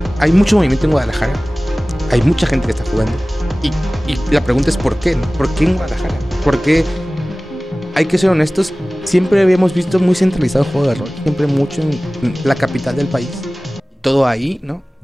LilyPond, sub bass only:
\new Staff \with { instrumentName = "Sub bass" } { \clef bass \time 4/4 \key f \minor \tempo 4 = 139 r8 f,,16 f,,16 r8 f,,16 f,,16 r8 f,,16 f,,16 r8 f,,16 f,,16 | r8 f,,16 f,,16 r8 f,,16 f,,16 r8 f,,16 f,,16 r8 f,,16 f,,16 | r8 f,,16 f,,16 r8 f,,16 f,,16 r8 f,,16 f,,16 r8 f,,16 f,,16 | r8 f,,16 f,,16 r8 f,,16 f,,16 r8 f,,16 f,,16 r8 f,,16 f,,16 |
r1 | r1 | r1 | r1 | }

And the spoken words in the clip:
Hay mucho movimiento en Guadalajara. Hay mucha gente que está jugando. Y, y la pregunta es: ¿por qué? ¿no? ¿Por qué en Guadalajara? no? Porque hay que ser honestos. Siempre habíamos visto muy centralizado el juego de rol. Siempre mucho en, en la capital del país. Todo ahí, ¿no?